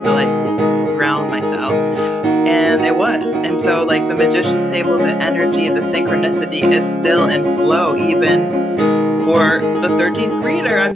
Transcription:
X:1
M:4/4
L:1/16
Q:"Swing 16ths" 1/4=110
K:Dbmix
V:1 name="Nylon-string guitar"
[C,E,A,EA]3 [A,EA] [C,E,A,EA]2 [E,A,EA] [A,EA] [E,A,EA] [A,EA] [E,A,EA] [A,EA] [C,E,A,EA]2 [E,A,EA]2 | [E,B,EG]3 [B,EG] [E,B,EG]2 [E,B,EG] [B,EG] [E,B,EG] [B,EG] [E,B,EG] [B,EG] [E,B,EG]2 [E,B,EG]2 | [D,F,A,DF]3 [A,DF] [D,F,A,DF]2 [F,A,DF] [A,DF] [F,A,DF] [A,DF] [F,A,DF] [A,DF] [D,F,A,DF]2 [F,A,DF]2 | [D,F,A,DF]3 [A,DF] [D,F,A,DF] [A,DF] [F,A,DF] [A,DF] [F,A,DF] [A,DF] [F,A,DF] [A,DF] [D,F,A,DF]2 [F,A,DF]2 |
[C,E,A,EA]3 [A,EA] [C,E,A,EA] [A,EA] [E,A,EA] [A,EA] [E,A,EA] [A,EA] [E,A,EA] [A,EA] [C,E,A,EA]2 [E,A,EA]2 |]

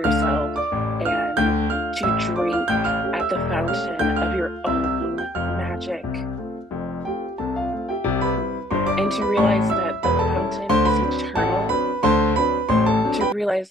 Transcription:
X:1
M:2/4
L:1/16
Q:1/4=90
K:F
V:1 name="Grand piano"
[ff'] [ee']2 [dd']3 [ff']2 | [gg']2 [ff']2 [ee']2 [dd'] [ff'] | [gg'] [ff']2 [ee']3 [ff']2 | [gg'] [ff']3 [ee'] [ee']2 [gg'] |
[ff']8- | [ff']2 [Gg]2 [Aa] [Ff]2 [Geg]- | [K:C] [Geg] [Bb]3 [cc'] [dd']2 [Bb] | [^ca^c']2 [ee']2 [Bb] [Aa]3 |
[cc'] [Bb]3 [A^fa]2 [Bb]2 | [cac']2 [Bb]2 [cc'] [Aa]2 [Bgb] |]
V:2 name="Grand piano"
[D,,D,]2 [A,DF]2 [A,,,A,,]2 [A,DF]2 | [D,,D,]2 [A,DF]2 [A,,,A,,]2 [A,DF]2 | [A,,,A,,]2 [A,^CG]2 [E,,,E,,]2 [A,CG]2 | [D,,D,]2 [A,F]2 [C,,C,]2 [B,CG]2 |
[F,,,F,,]2 [A,CF]2 [C,,C,]2 [A,CF]2 | [F,,,F,,]2 [A,CF]2 [C,,C,]2 [A,CF]2 | [K:C] [C,,C,]2 [G,CE]2 [G,,,G,,]2 [G,CE]2 | [A,,,A,,]2 [G,^CE]2 [E,,,E,,]2 [G,CE]2 |
[D,,D,]2 [^F,CD]2 [A,,,A,,]2 [F,CD]2 | [D,,D,]2 [^F,CD]2 [A,,,A,,]2 [F,CD]2 |]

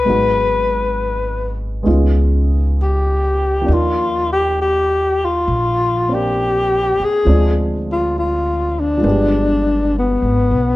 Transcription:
X:1
M:4/4
L:1/8
Q:"Swing" 1/4=67
K:Eb
V:1 name="Tenor saxophone"
=B3 z3 G2 | F G G F2 G2 A | z F F D3 =B,2 |]
V:2 name="Upright piano"
[_G,A,_CE_G]4 [A,C_DEF]4 | [F,B,DEF]4- [F,B,DEF] [B,CD]3 | [F,A,CDF]4 [F,A,=B,DG]4 |]
V:3 name="Upright bass" clef=bass
A,,,4 _D,,4 | E,,4 B,,,3 z | D,,4 G,,,2- (3G,,, A,,, =B,,, |]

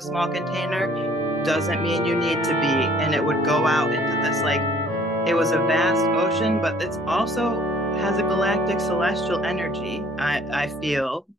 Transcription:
X:1
M:4/4
L:1/8
Q:1/4=65
K:Aphr
V:1 name="Trumpet"
d4 B4 | A2 e2 ^c4 | d8 |]
V:2 name="Trumpet"
F2 G4 A2 | A4 E4 | D8 |]
V:3 name="Trombone" clef=bass
F,2 D,2 G,2 E,2 | ^C,2 C,2 E,4 | ^F,8 |]
V:4 name="Bass trombone" clef=bass
D, C, B,, A,, G,, B,, A,, G,, | A,, B,, A,, G,, A,, B,, A,, G,, | D,,8 |]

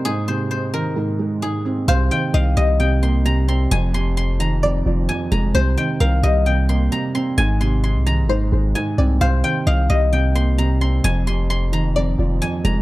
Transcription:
X:1
M:4/4
L:1/16
Q:1/4=131
K:Cm
V:1 name="Guzheng"
A2 c2 c2 B6 A2 z2 | c2 g2 f2 e2 g2 c'2 b2 c'2 | a2 c'2 c'2 b6 a2 b2 | c2 g2 f2 e2 g2 c'2 b2 c'2 |
a2 c'2 c'2 b6 a2 z2 | c2 g2 f2 e2 g2 c'2 b2 c'2 | a2 c'2 c'2 b6 a2 b2 |]
V:2 name="Synth pluck"
z16 | f4 e8 z4 | z8 d8 | c4 B8 z4 |
z8 c6 d2 | f4 e8 z4 | z8 d8 |]
V:3 name="Felt piano" clef=bass
A,,2 C,4 E,2 A,,2 A,2 A,,2 C2 | C,2 E,4 G,2 C,2 B,2 C,2 C2 | F,,2 C,4 E,2 F,,2 F,2 F,,2 A,2 | C,2 E,4 G,2 C,2 B,2 C,2 C2 |
A,,2 C,4 E,2 A,,2 A,2 A,,2 C2 | C,2 E,4 G,2 C,2 B,2 C,2 C2 | F,,2 C,4 E,2 F,,2 F,2 F,,2 A,2 |]
V:4 name="808-style bass" clef=bass
z16 | C,,2 z2 C,,2 C,,8- C,,2 | F,,,8- F,,,2 F,,,2 z2 F,,,2 | C,,2 z2 C,,2 C,,6 z4 |
A,,,4- A,,, C,,2- C,,/2 A,,,2- A,,,/2 A,,,2 z2 C,,2 | C,,2 z2 C,,2 C,,8- C,,2 | F,,,8- F,,,2 F,,,2 z2 F,,,2 |]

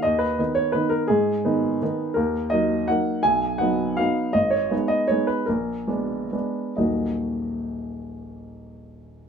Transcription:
X:1
M:3/4
L:1/8
Q:1/4=159
K:Ebm
V:1 name="Upright piano"
e c2 d c B | A6 | B2 e2 g2 | a2 ^f2 =f2 |
e d2 e d c | B6 | [E,,,B,,,G,B,EGe]6- | [E,,,B,,,G,B,EGe]6 |]
V:2 name="Upright piano"
E,,2 [E,CE]2 [E,CE]2 | A,,2 [E,CE]2 [E,CE]2 | E,,2 [G,B,E]2 [G,B,E]2 | =B,,,2 [^F,=B,^D]2 [F,B,D]2 |
A,,,2 [A,CE]2 [A,CE]2 | B,,,2 [A,C=D]2 [A,CD]2 | z6 | z6 |]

